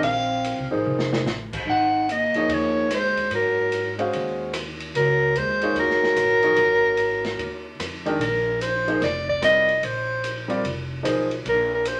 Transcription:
0.02 A#1 C4 F5, ride
0.44 hi-hat pedal, ride
0.58 C2
0.71 A1 F3 A#3 D#4 G#4 C5
0.85 F1
0.99 snare
1.13 snare
1.24 A1, snare, hi-hat pedal
1.53 kick, crash
1.67 G#1 D#4 F#5
2.09 A#3 D#5, hi-hat pedal, ride
2.33 F3 A#3 D#4 G#4 C#5, muted upright bass stroke, ride
2.48 D#2, ride
2.53 A#3 C#5
2.91 G#3, cross-stick, hi-hat pedal, ride
2.95 C5
3.16 D#2, ride
3.31 G#2 F#3, ride
3.35 A#4
3.72 hi-hat pedal, ride
3.99 G#3 C#4 F#4 C5 F5, ride
4.13 D#2, ride
4.53 cross-stick, hi-hat pedal, ride
4.80 ride
4.94 C#2 F#3 A#4, ride
5.35 D#2 G#3 C5, hi-hat pedal, ride
5.61 A#3 D#4 F4 G#4 C#5, ride
5.76 D#2 F#3 A#4, ride
5.90 snare
6.03 snare
6.16 A1, cross-stick, hi-hat pedal, ride
6.42 F3 A#3 D#4 G#4 C#5, ride
6.56 G#1, ride
6.97 hi-hat pedal, ride
7.25 snare, ride
7.38 D#2, ride
7.79 F2, cross-stick, hi-hat pedal, ride
8.06 D#3 G#3 D4 G4 A#4, ride
8.19 A#1 A#4, ride
8.61 C5, hi-hat pedal, ride
8.87 F3 A#3 D#4 G#4 C5, ride
9.01 F1 D5, snare, ride
9.28 D5, kick
9.41 G3 C4 F4 A#4 D5 D#5, cross-stick, hi-hat pedal, ride
9.69 ride
9.83 A#1 C5, ride
10.24 hi-hat pedal, ride
10.48 G3 C4 F4 A#4 D5, ride
10.64 F1, ride
11.03 B1 F3 A#3 D#4 G#4 C5, cross-stick, hi-hat pedal, ride
11.31 ride
11.45 A#1 A#4, ride
11.74 A#4
11.85 C5, hi-hat pedal, ride

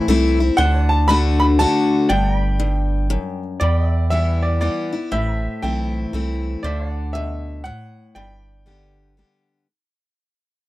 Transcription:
Already playing: C5 E5 A5
0.08 C2 E3 A3 C4 E4
0.40 C4 E4
0.57 D2 D3 C5 F#5 A5
0.83 D5
0.89 A5
1.08 D3 A3 D4 F#4 B5
1.40 B5
1.59 D3 A3 D4 F#4 A5
2.09 G1 G2 D5 F#5 G5 A5
2.31 G5
2.37 B5
2.60 G2
3.10 F#2
3.60 E2 D5 G5 B5
3.87 E5
4.10 E3 G3 B3 E4 E5
4.43 D5
4.61 E3 G3 B3 E4 D5
4.92 B3 E4
5.12 A1 A2 C5 E5 B5
5.39 A5
5.62 B1 E3 A3 C4 E4 G5
6.13 C2 E3 A3 C4 E4
6.63 D2 D3 C5 D5 E5 A5
6.90 D5 F#5
7.13 B2 E5
7.64 A2 F#5
8.15 G1 G2 D5 G5 B5
8.66 D3 G3 B3 G4
9.17 D3 G3 B3 G4

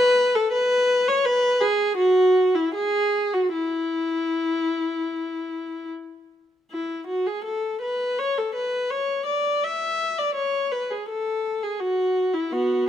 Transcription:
Already playing: B4
0.35 A4
0.52 B4
1.08 C#5
1.26 B4
1.61 G#4
1.97 F#4
2.55 E4
2.74 G#4
3.33 F#4
3.52 E4
6.71 E4
7.07 F#4
7.26 G#4
7.44 A4
7.81 B4
8.19 C#5
8.37 A4
8.55 B4
8.90 C#5
9.26 D5
9.64 E5
10.18 D5
10.35 C#5
10.71 B4
10.90 G#4
11.09 A4
11.62 G#4
11.80 F#4
12.34 E4
12.52 B3 F#4

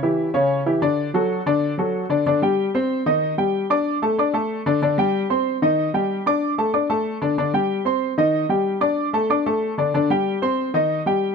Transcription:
0.03 E3 E4 G4
0.34 C#3 C#4 C#5
0.66 E3 E4 G4
0.82 D3 D4 D5
1.14 F#3 F#4 A4
1.46 D3 D4 D5
1.78 F#3 F#4 A4
2.09 D3 D4 D5
2.26 D3 D4 D5
2.42 G3 G4 G5
2.75 C4 C5 C6
3.06 D#3 D#4 D#5
3.38 G3 G4 G5
3.70 D4 D5 D6
4.02 A3 A4 A5
4.18 D4 D5 D6
4.34 A3 A4 A5
4.66 D3 D4 D5
4.82 D3 D4 D5
4.98 G3 G4 G5
5.30 C4 C5 C6
5.62 D#3 D#4 D#5
5.94 G3 G4 G5
6.26 D4 D5 D6
6.58 A3 A4 A5
6.74 D4 D5 D6
6.90 A3 A4 A5
7.22 D3 D4 D5
7.38 D3 D4 D5
7.54 G3 G4 G5
7.85 C4 C5 C6
8.18 D#3 D#4 D#5
8.49 G3 G4 G5
8.81 D4 D5 D6
9.13 A3 A4 A5
9.30 D4 D5 D6
9.46 A3 A4 A5
9.78 D3 D4 D5
9.94 D3 D4 D5
10.10 G3 G4 G5
10.42 C4 C5 C6
10.74 D#3 D#4 D#5
11.06 G3 G4 G5

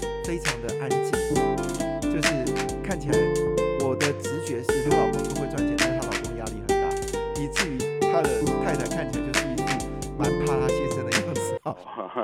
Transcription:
Already playing: G1 D3 G3 A#3 G4 A#4
0.02 A#4, closed hi-hat
0.24 G1, closed hi-hat
0.47 clap, closed hi-hat
0.68 D3 A4, closed hi-hat
0.90 G4, closed hi-hat
1.13 A#1 A4, cross-stick, open hi-hat
1.30 D3 G3
1.36 G1 C4 E4 G4, closed hi-hat
1.41 G4
1.57 F4, closed hi-hat
1.63 closed hi-hat
1.69 F1, closed hi-hat
1.74 closed hi-hat
1.80 E4, closed hi-hat
1.86 G1
2.02 G1 D4, closed hi-hat
2.24 E4, clap, closed hi-hat
2.44 D3 G3 C4 G4, closed hi-hat
2.48 E4 G4
2.58 clap
2.69 G1, closed hi-hat
2.91 G1, closed hi-hat
3.08 D3 F3
3.12 G1 F4 A4, closed hi-hat
3.36 closed hi-hat
3.47 G1
3.57 C5, closed hi-hat
3.80 G2, closed hi-hat
4.02 clap, closed hi-hat
4.24 A#4, closed hi-hat
4.47 closed hi-hat
4.69 G1 A4, cross-stick, open hi-hat
4.86 D3 G3
4.91 G1 A#3 G4, closed hi-hat
4.96 A#4
5.13 F4, closed hi-hat
5.19 closed hi-hat
5.24 closed hi-hat
5.30 closed hi-hat
5.36 E4, closed hi-hat
5.58 G1 D4, closed hi-hat
5.80 E4, clap, closed hi-hat
6.02 F4, closed hi-hat
6.13 clap
6.24 G1, closed hi-hat
6.47 G1, closed hi-hat
6.69 G1 G4, closed hi-hat
6.91 closed hi-hat
6.97 closed hi-hat
7.02 G1, closed hi-hat
7.08 closed hi-hat
7.13 A#4, closed hi-hat
7.36 G1, closed hi-hat
7.58 clap, closed hi-hat
7.80 D3 A4, closed hi-hat
8.01 G4, closed hi-hat
8.24 A#1 A4, cross-stick, open hi-hat
8.41 D3 G3
8.47 G1 C4 E4 G4, closed hi-hat, swell
8.52 G4
8.68 F4, closed hi-hat
8.74 closed hi-hat
8.80 F1, closed hi-hat
8.86 closed hi-hat
8.91 E4, closed hi-hat
8.97 G1
9.13 G1 D4, closed hi-hat
9.35 E4, clap, closed hi-hat
9.55 D3 G3 C4 G4, closed hi-hat
9.59 E4 G4
9.69 clap
9.80 G1, closed hi-hat
10.02 G1, closed hi-hat
10.19 D3 F3
10.24 G1 F4 A4, closed hi-hat
10.47 closed hi-hat
10.58 G1
10.69 C5, closed hi-hat
10.91 G2, closed hi-hat
11.13 clap, closed hi-hat
11.36 A#4, closed hi-hat

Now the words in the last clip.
非常的安静，就是看起来。我的直觉是她老公那么会赚钱，但是她老公压力很大，以至于她的太太看起来就是一副蛮怕他先生的样子啊。